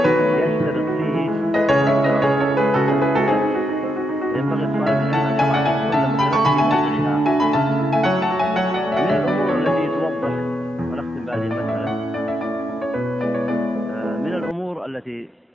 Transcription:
grand piano
0.04 D#3 F#4 B4
0.19 A3
0.33 F#4
0.46 A3
0.60 D#3
0.75 D#4
0.87 F#4
1.02 A3
1.14 E3
1.28 G#3
1.42 E4
1.54 G#3 B4 D#5
1.69 C#3 G#4 C#5
1.81 G#3
1.87 C#5 E5
1.95 E4
2.04 B4 D#5
2.09 G#3
2.22 C#3 G#4 C#5
2.37 C#4 C#5
2.41 A4
2.49 E4
2.57 G#3 G#4 B4
2.74 C#3 F#4 A4
2.88 C#4 E4 G#4
3.01 E4 G#4 B4
3.15 G#3 F#4 A4
3.28 C4 D#4 G#4
3.41 D#4
3.54 F#4
3.69 D#4
3.83 C4
3.96 F#4
4.09 D#4
4.21 F#4
4.35 C#3
4.48 G#3
4.61 E4
4.74 G#3
4.87 C#3 C#5 E5
5.00 A3
5.13 E4 F#5 A5
5.27 A3
5.39 C#3 E5 G#5
5.54 C#4 D5 F#5
5.66 E4 E5 G#5
5.80 A3
5.92 C#3 E5 A5
6.07 A3
6.19 G4 G5 B5
6.33 A3 A5 C#6
6.45 D3 G#5 B5
6.58 A3 E5 G#5
6.71 F#4 F#5 A5
6.85 A3
6.98 D3
7.13 D4
7.26 F#4 E5 G#5
7.40 A3 G#5 B5
7.53 C#3 E5 A5
7.66 A3
7.79 E4
7.93 A3 E5 G#5
8.04 F#3 C#5 F#5
8.18 A3
8.22 F#5 A5
8.31 F#4
8.39 E5 G#5
8.45 A3
8.56 F#3 C#5 F#5
8.70 F#4 F#5
8.76 D5
8.84 A3
8.92 E5
8.96 F#4 D5 F#5
9.09 D3 C#5 E5
9.25 B3 D5
9.29 B4
9.38 F#4
9.49 B3 A4 C#5
9.66 E3 B3 G#4 C#5
10.22 B2 G#4 B4
10.79 E2
11.32 A2 C#5
11.51 D5
11.60 A3 C#4 E4
11.69 E5
11.87 A3 C#4 E4 F#5
12.14 A3 C#4 E4 D5
12.28 E5
12.41 A3 C#4 E4 D5
12.69 A3 C#4 E4
12.82 C#5
12.94 B2 B4
13.21 G#3 B3 E4 D5
13.34 C#5
13.48 G#3 B3 E4 D5
13.75 G#3 B3 E4
14.03 G#3 B3 E4
14.30 G#3 B3 E4
14.43 B4

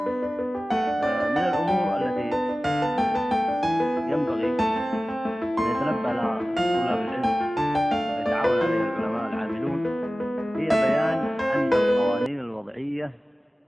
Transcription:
grand piano
Already playing: B5
0.06 B3
0.22 D4
0.39 B3
0.55 G4
0.71 A3 F#5
0.87 D4
1.03 C4 D5
1.20 D4 D5
1.36 C4 F#5
1.53 D4 A5
1.68 G3 G5
1.84 D4
2.01 B3
2.16 D4
2.32 B3 A5
2.49 D4
2.65 D3 F5
2.82 B3 A5
2.98 A3 G5
3.15 B3 A5
3.31 A3 G5
3.48 D4
3.63 E3 G#5
3.80 B3
3.97 E4
4.12 B3
4.27 E4
4.43 B3
4.59 A3 A5
4.76 C4
4.93 A3
5.08 C4
5.25 A3
5.42 E4
5.57 A3 C6
5.75 C4
5.91 A3
6.07 C4
6.23 A3
6.40 E4
6.56 F3 F5
6.74 C4
6.91 A3
7.08 C4
7.24 A3 G5
7.40 F4
7.57 D3 A5
7.75 D4 G5
7.91 A3 F5
8.09 D4
8.26 A3 D5
8.44 F4 B4
8.61 E3 C5
8.80 C4
8.99 A3
9.16 C4
9.33 A3
9.49 E4
9.67 E3
9.85 B3
10.03 G#3
10.20 B3
10.38 G#3
10.54 E4
10.70 A3 E5
10.88 A3
11.05 C4
11.22 A3
11.39 C4 C5
11.55 E4
11.71 G#3 B4
11.88 B3
12.04 D4
12.21 B3

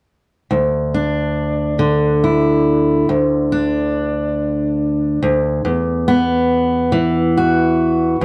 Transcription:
steel-string acoustic guitar
0.51 D2
0.94 D4
1.79 D3
2.24 E4
3.09 D2
3.52 D4
5.23 D2
5.65 E2
6.08 B3
6.92 E3
7.37 F#4

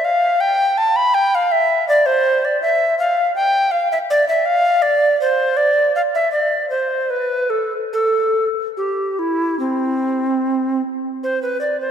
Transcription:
recorder
0.05 F5
0.41 G5
0.78 A5
0.96 B5
1.14 G5
1.35 F5
1.52 E5
1.89 D5
2.06 C5
2.45 D5
2.62 E5
2.99 F5
3.36 G5
3.71 F5
3.92 E5
4.10 D5
4.29 E5
4.46 F5
4.82 D5
5.21 C5
5.57 D5
5.96 F5
6.15 E5
6.32 D5
6.70 C5
7.10 B4
7.50 A4
7.93 A4
8.77 G4
9.19 E4
9.59 C4
11.24 C5
11.43 B4
11.61 D5
11.80 C5

